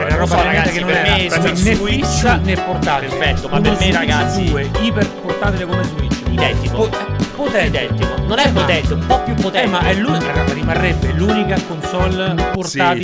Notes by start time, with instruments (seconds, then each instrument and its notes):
0.10 fingered electric bass E2, tonewheel organ F#3 D4 E4 G#4, kick, closed hi-hat, muted conga
0.26 snare
0.38 hollow-body jazz guitar F#4 G#4 D5, kick, closed hi-hat
0.53 fingered electric bass D2
0.65 snare, closed hi-hat, high conga
0.80 muted hollow-body jazz guitar stroke
0.92 hollow-body jazz guitar F#4 G#4 D5, muted fingered electric bass stroke, snare, closed hi-hat
1.08 fingered electric bass E2, muted hollow-body jazz guitar stroke, kick, snare
1.19 muted hollow-body jazz guitar stroke, muted fingered electric bass stroke, closed hi-hat, muted conga
1.36 fingered electric bass E3, hollow-body jazz guitar F#4 G#4 D5
1.47 muted hollow-body jazz guitar stroke, snare, closed hi-hat, muted conga, low conga
1.62 fingered electric bass E2, muted hollow-body jazz guitar stroke, kick
1.74 snare, closed hi-hat, high conga
1.90 fingered electric bass G#2, muted hollow-body jazz guitar stroke, kick, high conga
2.01 fingered electric bass D2, hollow-body jazz guitar F#4 G#4 D5, open hi-hat
2.16 fingered electric bass D#2, muted hollow-body jazz guitar stroke, kick, snare
2.27 fingered electric bass E2, kick, closed hi-hat, muted conga
2.43 snare
2.55 hollow-body jazz guitar F#4 G#4 E5, closed hi-hat
2.73 fingered electric bass D2
2.82 snare, closed hi-hat, high conga
2.99 muted hollow-body jazz guitar stroke
3.10 hollow-body jazz guitar F#4 G#4 D5, muted fingered electric bass stroke, closed hi-hat
3.26 fingered electric bass E2, muted hollow-body jazz guitar stroke, kick, snare
3.37 muted fingered electric bass stroke, closed hi-hat, muted conga
3.54 fingered electric bass E3, muted hollow-body jazz guitar stroke
3.64 hollow-body jazz guitar F#4 G#4 D5, kick, snare, closed hi-hat, muted conga, low conga
3.80 fingered electric bass E2, muted hollow-body jazz guitar stroke, kick
3.92 muted hollow-body jazz guitar stroke, snare, closed hi-hat, high conga
4.08 fingered electric bass G#2, muted hollow-body jazz guitar stroke, kick, high conga
4.20 fingered electric bass G1, hollow-body jazz guitar F#4 G#4 D5, snare, open hi-hat
4.36 fingered electric bass G#1, muted hollow-body jazz guitar stroke
4.47 fingered electric bass A1, tonewheel organ G3 B3 C#4 A4, kick, closed hi-hat, muted conga
4.62 snare
4.75 hollow-body jazz guitar G4 B4 C#5, kick, closed hi-hat
4.90 fingered electric bass G1
5.02 snare, closed hi-hat, high conga
5.18 muted hollow-body jazz guitar stroke
5.29 hollow-body jazz guitar G4 B4 C#5, muted fingered electric bass stroke, snare, open hi-hat
5.45 fingered electric bass A1, muted hollow-body jazz guitar stroke, kick, snare
5.56 muted hollow-body jazz guitar stroke, muted fingered electric bass stroke, closed hi-hat
5.72 fingered electric bass A2, hollow-body jazz guitar G4 B4 C#5
5.84 muted hollow-body jazz guitar stroke, snare, closed hi-hat, muted conga, low conga
5.99 fingered electric bass C#2, muted hollow-body jazz guitar stroke, kick
6.11 snare, closed hi-hat, high conga
6.26 fingered electric bass E2, muted hollow-body jazz guitar stroke, kick, high conga
6.38 fingered electric bass G1, hollow-body jazz guitar G4 B4 C#5, open hi-hat
6.54 fingered electric bass G#1, muted hollow-body jazz guitar stroke, kick, snare
6.66 fingered electric bass A1, kick, closed hi-hat, muted conga
6.82 snare
6.93 hollow-body jazz guitar G4 B4 D#5, closed hi-hat
7.08 fingered electric bass G1
7.20 snare, closed hi-hat, high conga
7.35 muted hollow-body jazz guitar stroke
7.46 hollow-body jazz guitar G4 B4 C#5, muted fingered electric bass stroke, snare, open hi-hat
7.62 fingered electric bass A1, muted hollow-body jazz guitar stroke, kick, snare
7.75 muted fingered electric bass stroke, closed hi-hat
7.90 fingered electric bass A2, muted hollow-body jazz guitar stroke
8.01 hollow-body jazz guitar G4 B4 C#5, kick, snare, closed hi-hat, muted conga, low conga
8.17 fingered electric bass C#2, muted hollow-body jazz guitar stroke, kick
8.29 muted hollow-body jazz guitar stroke, high conga
8.44 fingered electric bass E2, muted hollow-body jazz guitar stroke, snare, high conga
8.56 fingered electric bass E1, hollow-body jazz guitar G4 B4 C#5, snare
8.72 fingered electric bass D#1, muted hollow-body jazz guitar stroke, snare
8.83 fingered electric bass E2, tonewheel organ F#3 D4 E4 G#4, kick, closed hi-hat, muted conga
9.00 snare
9.10 hollow-body jazz guitar F#4 G#4 D5, kick, closed hi-hat
9.27 fingered electric bass D2
9.38 snare, closed hi-hat, high conga
9.54 muted hollow-body jazz guitar stroke
9.65 hollow-body jazz guitar F#4 G#4 D5, muted fingered electric bass stroke, snare, closed hi-hat
9.80 fingered electric bass E2, horn section F#4 G#4 B4, muted hollow-body jazz guitar stroke, kick, snare
9.93 muted hollow-body jazz guitar stroke, muted fingered electric bass stroke, closed hi-hat, muted conga
10.08 fingered electric bass E3, hollow-body jazz guitar F#4 G#4 D5
10.19 horn section F#4 G#4 B4, muted hollow-body jazz guitar stroke, snare, closed hi-hat, muted conga, low conga
10.34 fingered electric bass E2, horn section F#4 G#4 B4, muted hollow-body jazz guitar stroke, kick
10.47 snare, closed hi-hat, high conga
10.62 fingered electric bass G#2, muted hollow-body jazz guitar stroke, kick, high conga
10.74 fingered electric bass D2, hollow-body jazz guitar F#4 G#4 D5, open hi-hat
10.90 fingered electric bass D#2, muted hollow-body jazz guitar stroke, kick, snare
11.02 fingered electric bass E2, kick, closed hi-hat, muted conga
11.18 snare
11.29 hollow-body jazz guitar F#4 G#4 E5, closed hi-hat
11.45 fingered electric bass D2
11.57 snare, closed hi-hat, high conga
11.72 muted hollow-body jazz guitar stroke
11.83 hollow-body jazz guitar F#4 G#4 D5, muted fingered electric bass stroke, open hi-hat
11.98 fingered electric bass E2, horn section F#4 G#4 B4, muted hollow-body jazz guitar stroke, kick, snare
12.11 muted fingered electric bass stroke, closed hi-hat, muted conga
12.26 fingered electric bass E3, muted hollow-body jazz guitar stroke
12.38 hollow-body jazz guitar F#4 G#4 D5, horn section F#4 G#4 B4, kick, snare, closed hi-hat, muted conga, low conga